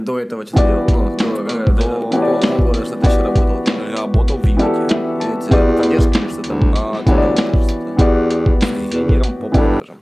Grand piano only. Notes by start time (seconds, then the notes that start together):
0.53 E3 B3 F#4 G4
0.58 D5
2.11 E3 B3 F#4 G4
2.16 C#5
2.22 D5
3.01 E3 B3 F#4 G4
3.06 D5
4.57 E3 B3 F#4 G4 D5
4.62 A4
4.90 E5
5.20 A5
5.48 E3 B3 F#4 G4
5.53 D5
7.06 E3 B3 F#4 G4
7.11 C#5
7.18 D5
7.96 E3 B3 F#4 G4
8.01 D5
9.52 E3 B3 F#4 G4 D5
9.57 A4